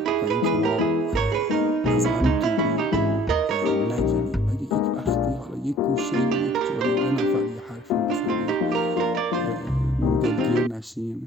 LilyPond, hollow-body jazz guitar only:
\new Staff \with { instrumentName = "Hollow-body jazz guitar" } { \time 3/4 \key gis \minor \tempo 4 = 169 <e' gis'>8 <gis' b'>8 <gis' b'>8 <g' ais'>8 <e' gis'>4 | <ais' cis''>8 <gis' b'>8 <dis' ais'>4 <dis' gis'>8 <cis' e'>8 | <gis dis'>8 <cis' e'>8 <cis' e'>8 <dis' g'>8 <e' gis'>4 | <ais' dis''>8 <ais' cis''>8 <g' ais'>2~ |
<g' ais'>2 r4 | \key ees \major r4. <d' f'>8 <bes f'>8 <d' g'>8~ | <d' g'>16 <g' bes'>8. <g' c''>8 <d' f'>8 <d' g'>8. r16 | r4. <d' f'>8 <c' f'>8 <ees' g'>8~ |
<ees' g'>16 <g' bes'>8. <f' bes'>8 <bes' d''>8 <f' c''>8. r16 | r4. <d' f'>8 <c' f'>8 <c' g'>8 | }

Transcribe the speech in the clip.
و اینکه ما از هم دوری نگیریم. اگه یک وقتی حالا یک گوشه یک جایی یه نفر یه حرفی می‌زنه دلگیر نشیم.